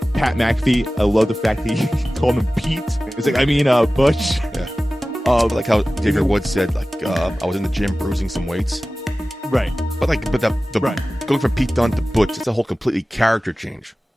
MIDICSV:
0, 0, Header, 1, 6, 480
1, 0, Start_track
1, 0, Tempo, 476190
1, 21, Time_signature, 4, 2, 24, 8
1, 12534, End_track
2, 0, Start_track
2, 0, Title_t, "Ambient pad"
2, 0, Program_c, 0, 92
2, 0, Note_on_c, 0, 63, 78
2, 0, Note_on_c, 0, 70, 92
2, 0, Note_on_c, 0, 77, 74
2, 6856, Note_on_c, 0, 82, 74
2, 6878, Note_off_c, 0, 77, 0
2, 12534, Note_off_c, 0, 63, 0
2, 12534, Note_off_c, 0, 70, 0
2, 12534, Note_off_c, 0, 82, 0
2, 12534, End_track
3, 0, Start_track
3, 0, Title_t, "Synth arpeggio sound"
3, 0, Program_c, 1, 84
3, 150, Note_on_c, 1, 63, 78
3, 194, Note_off_c, 1, 63, 0
3, 502, Note_on_c, 1, 63, 88
3, 552, Note_off_c, 1, 63, 0
3, 629, Note_on_c, 1, 63, 76
3, 674, Note_off_c, 1, 63, 0
3, 869, Note_on_c, 1, 63, 77
3, 936, Note_off_c, 1, 63, 0
3, 1223, Note_on_c, 1, 63, 76
3, 1273, Note_off_c, 1, 63, 0
3, 1590, Note_on_c, 1, 63, 80
3, 1634, Note_off_c, 1, 63, 0
3, 1702, Note_on_c, 1, 63, 79
3, 1753, Note_off_c, 1, 63, 0
3, 1942, Note_on_c, 1, 63, 85
3, 2018, Note_off_c, 1, 63, 0
3, 2310, Note_on_c, 1, 63, 78
3, 2354, Note_off_c, 1, 63, 0
3, 2662, Note_on_c, 1, 63, 78
3, 2712, Note_off_c, 1, 63, 0
3, 2790, Note_on_c, 1, 63, 78
3, 2834, Note_off_c, 1, 63, 0
3, 3030, Note_on_c, 1, 63, 80
3, 3096, Note_off_c, 1, 63, 0
3, 3382, Note_on_c, 1, 63, 88
3, 3432, Note_off_c, 1, 63, 0
3, 3750, Note_on_c, 1, 63, 80
3, 3794, Note_off_c, 1, 63, 0
3, 3862, Note_on_c, 1, 63, 86
3, 3913, Note_off_c, 1, 63, 0
3, 4102, Note_on_c, 1, 63, 78
3, 4178, Note_off_c, 1, 63, 0
3, 4470, Note_on_c, 1, 63, 78
3, 4514, Note_off_c, 1, 63, 0
3, 4822, Note_on_c, 1, 63, 87
3, 4872, Note_off_c, 1, 63, 0
3, 4950, Note_on_c, 1, 63, 83
3, 4994, Note_off_c, 1, 63, 0
3, 5062, Note_on_c, 1, 61, 77
3, 5138, Note_off_c, 1, 61, 0
3, 5190, Note_on_c, 1, 66, 80
3, 5234, Note_off_c, 1, 66, 0
3, 5302, Note_on_c, 1, 63, 103
3, 5332, Note_off_c, 1, 63, 0
3, 5429, Note_on_c, 1, 58, 102
3, 5456, Note_off_c, 1, 58, 0
3, 5541, Note_on_c, 1, 63, 78
3, 5592, Note_off_c, 1, 63, 0
3, 5909, Note_on_c, 1, 63, 77
3, 5954, Note_off_c, 1, 63, 0
3, 6022, Note_on_c, 1, 63, 76
3, 6072, Note_off_c, 1, 63, 0
3, 6261, Note_on_c, 1, 63, 87
3, 6337, Note_off_c, 1, 63, 0
3, 6630, Note_on_c, 1, 63, 79
3, 6696, Note_off_c, 1, 63, 0
3, 6982, Note_on_c, 1, 63, 76
3, 7032, Note_off_c, 1, 63, 0
3, 7110, Note_on_c, 1, 63, 78
3, 7154, Note_off_c, 1, 63, 0
3, 7349, Note_on_c, 1, 63, 78
3, 7416, Note_off_c, 1, 63, 0
3, 7702, Note_on_c, 1, 63, 86
3, 7777, Note_off_c, 1, 63, 0
3, 8070, Note_on_c, 1, 63, 77
3, 8114, Note_off_c, 1, 63, 0
3, 8181, Note_on_c, 1, 63, 88
3, 8232, Note_off_c, 1, 63, 0
3, 8421, Note_on_c, 1, 63, 77
3, 8497, Note_off_c, 1, 63, 0
3, 8789, Note_on_c, 1, 63, 81
3, 8856, Note_off_c, 1, 63, 0
3, 9141, Note_on_c, 1, 63, 87
3, 9192, Note_off_c, 1, 63, 0
3, 9268, Note_on_c, 1, 63, 80
3, 9313, Note_off_c, 1, 63, 0
3, 9509, Note_on_c, 1, 63, 81
3, 9576, Note_off_c, 1, 63, 0
3, 9862, Note_on_c, 1, 63, 77
3, 9938, Note_off_c, 1, 63, 0
3, 10230, Note_on_c, 1, 63, 76
3, 10274, Note_off_c, 1, 63, 0
3, 10342, Note_on_c, 1, 63, 81
3, 10392, Note_off_c, 1, 63, 0
3, 10581, Note_on_c, 1, 63, 87
3, 10657, Note_off_c, 1, 63, 0
3, 10949, Note_on_c, 1, 63, 79
3, 11016, Note_off_c, 1, 63, 0
3, 11301, Note_on_c, 1, 63, 81
3, 11352, Note_off_c, 1, 63, 0
3, 11429, Note_on_c, 1, 63, 81
3, 11474, Note_off_c, 1, 63, 0
3, 11669, Note_on_c, 1, 63, 78
3, 11736, Note_off_c, 1, 63, 0
3, 12022, Note_on_c, 1, 63, 87
3, 12098, Note_off_c, 1, 63, 0
3, 12390, Note_on_c, 1, 63, 78
3, 12434, Note_off_c, 1, 63, 0
3, 12502, Note_on_c, 1, 63, 88
3, 12534, Note_off_c, 1, 63, 0
3, 12534, End_track
4, 0, Start_track
4, 0, Title_t, "FM bass"
4, 0, Program_c, 2, 39
4, 149, Note_on_c, 2, 27, 102
4, 224, Note_off_c, 2, 27, 0
4, 260, Note_on_c, 2, 39, 91
4, 628, Note_on_c, 2, 27, 94
4, 643, Note_off_c, 2, 39, 0
4, 703, Note_off_c, 2, 27, 0
4, 740, Note_on_c, 2, 27, 94
4, 825, Note_off_c, 2, 27, 0
4, 1589, Note_on_c, 2, 34, 84
4, 1664, Note_off_c, 2, 34, 0
4, 2068, Note_on_c, 2, 27, 100
4, 2143, Note_off_c, 2, 27, 0
4, 2180, Note_on_c, 2, 39, 87
4, 2548, Note_on_c, 2, 27, 91
4, 2563, Note_off_c, 2, 39, 0
4, 2623, Note_off_c, 2, 27, 0
4, 2660, Note_on_c, 2, 27, 94
4, 2746, Note_off_c, 2, 27, 0
4, 3508, Note_on_c, 2, 34, 85
4, 3584, Note_off_c, 2, 34, 0
4, 3988, Note_on_c, 2, 27, 102
4, 4063, Note_off_c, 2, 27, 0
4, 4101, Note_on_c, 2, 39, 89
4, 4469, Note_on_c, 2, 27, 91
4, 4484, Note_off_c, 2, 39, 0
4, 4544, Note_off_c, 2, 27, 0
4, 4582, Note_on_c, 2, 27, 95
4, 4666, Note_off_c, 2, 27, 0
4, 5430, Note_on_c, 2, 37, 84
4, 5543, Note_on_c, 2, 39, 88
4, 5558, Note_off_c, 2, 37, 0
4, 5627, Note_off_c, 2, 39, 0
4, 5910, Note_on_c, 2, 27, 100
4, 5984, Note_off_c, 2, 27, 0
4, 6021, Note_on_c, 2, 39, 90
4, 6389, Note_on_c, 2, 27, 90
4, 6404, Note_off_c, 2, 39, 0
4, 6464, Note_off_c, 2, 27, 0
4, 6501, Note_on_c, 2, 27, 92
4, 6586, Note_off_c, 2, 27, 0
4, 7349, Note_on_c, 2, 34, 87
4, 7424, Note_off_c, 2, 34, 0
4, 7829, Note_on_c, 2, 27, 104
4, 7904, Note_off_c, 2, 27, 0
4, 7941, Note_on_c, 2, 39, 87
4, 8309, Note_on_c, 2, 27, 91
4, 8324, Note_off_c, 2, 39, 0
4, 8384, Note_off_c, 2, 27, 0
4, 8421, Note_on_c, 2, 27, 93
4, 8506, Note_off_c, 2, 27, 0
4, 9269, Note_on_c, 2, 34, 87
4, 9344, Note_off_c, 2, 34, 0
4, 9749, Note_on_c, 2, 27, 101
4, 9824, Note_off_c, 2, 27, 0
4, 9861, Note_on_c, 2, 39, 93
4, 10228, Note_on_c, 2, 27, 92
4, 10243, Note_off_c, 2, 39, 0
4, 10303, Note_off_c, 2, 27, 0
4, 10342, Note_on_c, 2, 27, 97
4, 10427, Note_off_c, 2, 27, 0
4, 11189, Note_on_c, 2, 34, 86
4, 11264, Note_off_c, 2, 34, 0
4, 11669, Note_on_c, 2, 27, 104
4, 11744, Note_off_c, 2, 27, 0
4, 11781, Note_on_c, 2, 39, 93
4, 12149, Note_on_c, 2, 27, 91
4, 12164, Note_off_c, 2, 39, 0
4, 12224, Note_off_c, 2, 27, 0
4, 12261, Note_on_c, 2, 27, 94
4, 12346, Note_off_c, 2, 27, 0
4, 12534, End_track
5, 0, Start_track
5, 0, Title_t, "Percussion blips"
5, 149, Note_on_c, 9, 63, 55
5, 250, Note_off_c, 9, 63, 0
5, 741, Note_on_c, 9, 63, 56
5, 842, Note_off_c, 9, 63, 0
5, 1221, Note_on_c, 9, 63, 56
5, 1322, Note_off_c, 9, 63, 0
5, 2069, Note_on_c, 9, 63, 57
5, 2170, Note_off_c, 9, 63, 0
5, 2661, Note_on_c, 9, 63, 55
5, 2762, Note_off_c, 9, 63, 0
5, 3382, Note_on_c, 9, 63, 85
5, 3482, Note_off_c, 9, 63, 0
5, 3989, Note_on_c, 9, 63, 54
5, 4090, Note_off_c, 9, 63, 0
5, 4581, Note_on_c, 9, 63, 54
5, 4682, Note_off_c, 9, 63, 0
5, 5062, Note_on_c, 9, 63, 55
5, 5162, Note_off_c, 9, 63, 0
5, 5910, Note_on_c, 9, 63, 52
5, 6011, Note_off_c, 9, 63, 0
5, 6502, Note_on_c, 9, 63, 54
5, 6603, Note_off_c, 9, 63, 0
5, 7221, Note_on_c, 9, 63, 80
5, 7322, Note_off_c, 9, 63, 0
5, 7829, Note_on_c, 9, 63, 52
5, 7930, Note_off_c, 9, 63, 0
5, 8422, Note_on_c, 9, 63, 51
5, 8522, Note_off_c, 9, 63, 0
5, 8901, Note_on_c, 9, 63, 52
5, 9002, Note_off_c, 9, 63, 0
5, 9749, Note_on_c, 9, 63, 50
5, 9850, Note_off_c, 9, 63, 0
5, 10342, Note_on_c, 9, 63, 50
5, 10443, Note_off_c, 9, 63, 0
5, 11062, Note_on_c, 9, 63, 78
5, 11163, Note_off_c, 9, 63, 0
5, 11670, Note_on_c, 9, 63, 52
5, 11770, Note_off_c, 9, 63, 0
5, 12261, Note_on_c, 9, 63, 52
5, 12362, Note_off_c, 9, 63, 0
5, 12534, End_track
6, 0, Start_track
6, 0, Title_t, "Drums"
6, 15, Note_on_c, 9, 82, 71
6, 21, Note_on_c, 9, 36, 126
6, 116, Note_off_c, 9, 82, 0
6, 122, Note_off_c, 9, 36, 0
6, 151, Note_on_c, 9, 82, 39
6, 251, Note_off_c, 9, 82, 0
6, 262, Note_on_c, 9, 42, 98
6, 363, Note_off_c, 9, 42, 0
6, 391, Note_on_c, 9, 82, 77
6, 492, Note_off_c, 9, 82, 0
6, 500, Note_on_c, 9, 82, 66
6, 501, Note_on_c, 9, 36, 124
6, 600, Note_off_c, 9, 82, 0
6, 602, Note_off_c, 9, 36, 0
6, 633, Note_on_c, 9, 82, 40
6, 734, Note_off_c, 9, 82, 0
6, 741, Note_on_c, 9, 75, 67
6, 742, Note_on_c, 9, 42, 96
6, 842, Note_off_c, 9, 75, 0
6, 843, Note_off_c, 9, 42, 0
6, 867, Note_on_c, 9, 82, 81
6, 968, Note_off_c, 9, 82, 0
6, 981, Note_on_c, 9, 36, 124
6, 985, Note_on_c, 9, 82, 69
6, 1082, Note_off_c, 9, 36, 0
6, 1086, Note_off_c, 9, 82, 0
6, 1112, Note_on_c, 9, 82, 39
6, 1212, Note_off_c, 9, 82, 0
6, 1222, Note_on_c, 9, 42, 97
6, 1323, Note_off_c, 9, 42, 0
6, 1357, Note_on_c, 9, 82, 80
6, 1457, Note_off_c, 9, 82, 0
6, 1461, Note_on_c, 9, 36, 127
6, 1462, Note_on_c, 9, 26, 114
6, 1463, Note_on_c, 9, 82, 65
6, 1562, Note_off_c, 9, 36, 0
6, 1563, Note_off_c, 9, 26, 0
6, 1564, Note_off_c, 9, 82, 0
6, 1580, Note_on_c, 9, 82, 41
6, 1681, Note_off_c, 9, 82, 0
6, 1702, Note_on_c, 9, 42, 97
6, 1803, Note_off_c, 9, 42, 0
6, 1824, Note_on_c, 9, 82, 86
6, 1925, Note_off_c, 9, 82, 0
6, 1939, Note_on_c, 9, 82, 66
6, 1941, Note_on_c, 9, 36, 127
6, 2040, Note_off_c, 9, 82, 0
6, 2042, Note_off_c, 9, 36, 0
6, 2069, Note_on_c, 9, 75, 66
6, 2071, Note_on_c, 9, 82, 43
6, 2170, Note_off_c, 9, 75, 0
6, 2171, Note_off_c, 9, 82, 0
6, 2181, Note_on_c, 9, 42, 103
6, 2282, Note_off_c, 9, 42, 0
6, 2311, Note_on_c, 9, 82, 79
6, 2412, Note_off_c, 9, 82, 0
6, 2421, Note_on_c, 9, 36, 127
6, 2422, Note_on_c, 9, 82, 68
6, 2522, Note_off_c, 9, 36, 0
6, 2523, Note_off_c, 9, 82, 0
6, 2558, Note_on_c, 9, 82, 37
6, 2658, Note_off_c, 9, 82, 0
6, 2662, Note_on_c, 9, 42, 101
6, 2762, Note_off_c, 9, 42, 0
6, 2782, Note_on_c, 9, 82, 88
6, 2883, Note_off_c, 9, 82, 0
6, 2895, Note_on_c, 9, 82, 70
6, 2901, Note_on_c, 9, 36, 127
6, 2995, Note_off_c, 9, 82, 0
6, 3002, Note_off_c, 9, 36, 0
6, 3032, Note_on_c, 9, 82, 44
6, 3132, Note_off_c, 9, 82, 0
6, 3142, Note_on_c, 9, 42, 97
6, 3242, Note_off_c, 9, 42, 0
6, 3265, Note_on_c, 9, 82, 88
6, 3269, Note_on_c, 9, 45, 85
6, 3366, Note_off_c, 9, 82, 0
6, 3370, Note_off_c, 9, 45, 0
6, 3380, Note_on_c, 9, 82, 74
6, 3381, Note_on_c, 9, 26, 112
6, 3381, Note_on_c, 9, 36, 127
6, 3382, Note_on_c, 9, 75, 65
6, 3481, Note_off_c, 9, 82, 0
6, 3482, Note_off_c, 9, 26, 0
6, 3482, Note_off_c, 9, 36, 0
6, 3482, Note_off_c, 9, 75, 0
6, 3507, Note_on_c, 9, 82, 43
6, 3607, Note_off_c, 9, 82, 0
6, 3622, Note_on_c, 9, 42, 101
6, 3723, Note_off_c, 9, 42, 0
6, 3754, Note_on_c, 9, 82, 80
6, 3854, Note_off_c, 9, 82, 0
6, 3861, Note_on_c, 9, 36, 121
6, 3863, Note_on_c, 9, 82, 65
6, 3962, Note_off_c, 9, 36, 0
6, 3964, Note_off_c, 9, 82, 0
6, 3986, Note_on_c, 9, 82, 40
6, 4087, Note_off_c, 9, 82, 0
6, 4101, Note_on_c, 9, 42, 101
6, 4202, Note_off_c, 9, 42, 0
6, 4221, Note_on_c, 9, 82, 84
6, 4229, Note_on_c, 9, 45, 84
6, 4322, Note_off_c, 9, 82, 0
6, 4330, Note_off_c, 9, 45, 0
6, 4342, Note_on_c, 9, 36, 127
6, 4347, Note_on_c, 9, 82, 69
6, 4442, Note_off_c, 9, 36, 0
6, 4447, Note_off_c, 9, 82, 0
6, 4470, Note_on_c, 9, 82, 36
6, 4571, Note_off_c, 9, 82, 0
6, 4581, Note_on_c, 9, 42, 98
6, 4682, Note_off_c, 9, 42, 0
6, 4709, Note_on_c, 9, 75, 65
6, 4711, Note_on_c, 9, 82, 83
6, 4810, Note_off_c, 9, 75, 0
6, 4811, Note_off_c, 9, 82, 0
6, 4822, Note_on_c, 9, 36, 127
6, 4824, Note_on_c, 9, 82, 64
6, 4922, Note_off_c, 9, 36, 0
6, 4925, Note_off_c, 9, 82, 0
6, 4949, Note_on_c, 9, 82, 40
6, 5050, Note_off_c, 9, 82, 0
6, 5061, Note_on_c, 9, 42, 96
6, 5162, Note_off_c, 9, 42, 0
6, 5186, Note_on_c, 9, 82, 81
6, 5287, Note_off_c, 9, 82, 0
6, 5301, Note_on_c, 9, 26, 104
6, 5302, Note_on_c, 9, 36, 126
6, 5307, Note_on_c, 9, 82, 66
6, 5402, Note_off_c, 9, 26, 0
6, 5402, Note_off_c, 9, 36, 0
6, 5408, Note_off_c, 9, 82, 0
6, 5428, Note_on_c, 9, 82, 45
6, 5529, Note_off_c, 9, 82, 0
6, 5542, Note_on_c, 9, 42, 101
6, 5642, Note_off_c, 9, 42, 0
6, 5667, Note_on_c, 9, 82, 87
6, 5768, Note_off_c, 9, 82, 0
6, 5782, Note_on_c, 9, 36, 119
6, 5782, Note_on_c, 9, 75, 63
6, 5784, Note_on_c, 9, 82, 71
6, 5882, Note_off_c, 9, 36, 0
6, 5883, Note_off_c, 9, 75, 0
6, 5885, Note_off_c, 9, 82, 0
6, 5910, Note_on_c, 9, 82, 40
6, 6011, Note_off_c, 9, 82, 0
6, 6021, Note_on_c, 9, 42, 97
6, 6122, Note_off_c, 9, 42, 0
6, 6155, Note_on_c, 9, 82, 78
6, 6255, Note_off_c, 9, 82, 0
6, 6258, Note_on_c, 9, 82, 69
6, 6262, Note_on_c, 9, 36, 122
6, 6359, Note_off_c, 9, 82, 0
6, 6363, Note_off_c, 9, 36, 0
6, 6398, Note_on_c, 9, 82, 37
6, 6499, Note_off_c, 9, 82, 0
6, 6502, Note_on_c, 9, 42, 94
6, 6602, Note_off_c, 9, 42, 0
6, 6632, Note_on_c, 9, 82, 86
6, 6733, Note_off_c, 9, 82, 0
6, 6742, Note_on_c, 9, 36, 123
6, 6748, Note_on_c, 9, 82, 64
6, 6842, Note_off_c, 9, 36, 0
6, 6849, Note_off_c, 9, 82, 0
6, 6868, Note_on_c, 9, 82, 40
6, 6969, Note_off_c, 9, 82, 0
6, 6982, Note_on_c, 9, 42, 93
6, 7082, Note_off_c, 9, 42, 0
6, 7110, Note_on_c, 9, 45, 80
6, 7110, Note_on_c, 9, 75, 63
6, 7115, Note_on_c, 9, 82, 80
6, 7210, Note_off_c, 9, 45, 0
6, 7210, Note_off_c, 9, 75, 0
6, 7216, Note_off_c, 9, 82, 0
6, 7221, Note_on_c, 9, 26, 106
6, 7221, Note_on_c, 9, 36, 121
6, 7221, Note_on_c, 9, 82, 69
6, 7322, Note_off_c, 9, 26, 0
6, 7322, Note_off_c, 9, 36, 0
6, 7322, Note_off_c, 9, 82, 0
6, 7355, Note_on_c, 9, 82, 43
6, 7456, Note_off_c, 9, 82, 0
6, 7461, Note_on_c, 9, 42, 95
6, 7562, Note_off_c, 9, 42, 0
6, 7585, Note_on_c, 9, 82, 78
6, 7686, Note_off_c, 9, 82, 0
6, 7701, Note_on_c, 9, 36, 116
6, 7704, Note_on_c, 9, 82, 69
6, 7802, Note_off_c, 9, 36, 0
6, 7805, Note_off_c, 9, 82, 0
6, 7825, Note_on_c, 9, 82, 36
6, 7926, Note_off_c, 9, 82, 0
6, 7941, Note_on_c, 9, 42, 94
6, 8042, Note_off_c, 9, 42, 0
6, 8063, Note_on_c, 9, 82, 80
6, 8164, Note_off_c, 9, 82, 0
6, 8181, Note_on_c, 9, 36, 118
6, 8182, Note_on_c, 9, 82, 71
6, 8282, Note_off_c, 9, 36, 0
6, 8283, Note_off_c, 9, 82, 0
6, 8313, Note_on_c, 9, 82, 38
6, 8414, Note_off_c, 9, 82, 0
6, 8421, Note_on_c, 9, 42, 93
6, 8422, Note_on_c, 9, 75, 68
6, 8522, Note_off_c, 9, 42, 0
6, 8522, Note_off_c, 9, 75, 0
6, 8549, Note_on_c, 9, 82, 82
6, 8650, Note_off_c, 9, 82, 0
6, 8661, Note_on_c, 9, 36, 119
6, 8662, Note_on_c, 9, 82, 60
6, 8762, Note_off_c, 9, 36, 0
6, 8762, Note_off_c, 9, 82, 0
6, 8789, Note_on_c, 9, 82, 42
6, 8890, Note_off_c, 9, 82, 0
6, 8901, Note_on_c, 9, 42, 93
6, 9002, Note_off_c, 9, 42, 0
6, 9037, Note_on_c, 9, 82, 75
6, 9138, Note_off_c, 9, 82, 0
6, 9138, Note_on_c, 9, 82, 67
6, 9141, Note_on_c, 9, 26, 105
6, 9141, Note_on_c, 9, 36, 123
6, 9239, Note_off_c, 9, 82, 0
6, 9242, Note_off_c, 9, 26, 0
6, 9242, Note_off_c, 9, 36, 0
6, 9264, Note_on_c, 9, 82, 42
6, 9364, Note_off_c, 9, 82, 0
6, 9382, Note_on_c, 9, 42, 93
6, 9483, Note_off_c, 9, 42, 0
6, 9510, Note_on_c, 9, 82, 74
6, 9611, Note_off_c, 9, 82, 0
6, 9621, Note_on_c, 9, 36, 113
6, 9625, Note_on_c, 9, 82, 58
6, 9722, Note_off_c, 9, 36, 0
6, 9726, Note_off_c, 9, 82, 0
6, 9745, Note_on_c, 9, 82, 37
6, 9749, Note_on_c, 9, 75, 67
6, 9846, Note_off_c, 9, 82, 0
6, 9850, Note_off_c, 9, 75, 0
6, 9862, Note_on_c, 9, 42, 93
6, 9963, Note_off_c, 9, 42, 0
6, 9986, Note_on_c, 9, 82, 81
6, 10087, Note_off_c, 9, 82, 0
6, 10101, Note_on_c, 9, 36, 119
6, 10106, Note_on_c, 9, 82, 67
6, 10202, Note_off_c, 9, 36, 0
6, 10206, Note_off_c, 9, 82, 0
6, 10224, Note_on_c, 9, 82, 34
6, 10325, Note_off_c, 9, 82, 0
6, 10342, Note_on_c, 9, 42, 88
6, 10442, Note_off_c, 9, 42, 0
6, 10475, Note_on_c, 9, 82, 70
6, 10576, Note_off_c, 9, 82, 0
6, 10578, Note_on_c, 9, 82, 60
6, 10582, Note_on_c, 9, 36, 117
6, 10679, Note_off_c, 9, 82, 0
6, 10682, Note_off_c, 9, 36, 0
6, 10705, Note_on_c, 9, 82, 38
6, 10806, Note_off_c, 9, 82, 0
6, 10822, Note_on_c, 9, 42, 91
6, 10923, Note_off_c, 9, 42, 0
6, 10944, Note_on_c, 9, 82, 77
6, 10950, Note_on_c, 9, 45, 83
6, 11045, Note_off_c, 9, 82, 0
6, 11050, Note_off_c, 9, 45, 0
6, 11062, Note_on_c, 9, 26, 105
6, 11062, Note_on_c, 9, 36, 119
6, 11062, Note_on_c, 9, 75, 70
6, 11065, Note_on_c, 9, 82, 61
6, 11162, Note_off_c, 9, 36, 0
6, 11163, Note_off_c, 9, 26, 0
6, 11163, Note_off_c, 9, 75, 0
6, 11166, Note_off_c, 9, 82, 0
6, 11185, Note_on_c, 9, 82, 42
6, 11286, Note_off_c, 9, 82, 0
6, 11301, Note_on_c, 9, 42, 92
6, 11402, Note_off_c, 9, 42, 0
6, 11425, Note_on_c, 9, 82, 72
6, 11526, Note_off_c, 9, 82, 0
6, 11542, Note_on_c, 9, 36, 117
6, 11546, Note_on_c, 9, 82, 65
6, 11642, Note_off_c, 9, 36, 0
6, 11647, Note_off_c, 9, 82, 0
6, 11667, Note_on_c, 9, 82, 36
6, 11768, Note_off_c, 9, 82, 0
6, 11782, Note_on_c, 9, 42, 94
6, 11883, Note_off_c, 9, 42, 0
6, 11908, Note_on_c, 9, 45, 88
6, 11911, Note_on_c, 9, 82, 78
6, 12009, Note_off_c, 9, 45, 0
6, 12012, Note_off_c, 9, 82, 0
6, 12012, Note_on_c, 9, 82, 66
6, 12021, Note_on_c, 9, 36, 121
6, 12113, Note_off_c, 9, 82, 0
6, 12122, Note_off_c, 9, 36, 0
6, 12155, Note_on_c, 9, 82, 35
6, 12256, Note_off_c, 9, 82, 0
6, 12262, Note_on_c, 9, 42, 91
6, 12363, Note_off_c, 9, 42, 0
6, 12389, Note_on_c, 9, 75, 71
6, 12390, Note_on_c, 9, 82, 79
6, 12490, Note_off_c, 9, 75, 0
6, 12491, Note_off_c, 9, 82, 0
6, 12502, Note_on_c, 9, 82, 60
6, 12534, Note_off_c, 9, 82, 0
6, 12534, End_track
0, 0, End_of_file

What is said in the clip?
Pat McAfee, I love the fact he called him Pete. It's like I mean uh Butch. Yeah. Uh, like how Xavier Woods said, like um, I was in the gym bruising some weights, right. but like, but the, the Right. going from Pete Dunne to Butch, it's a whole completely character change.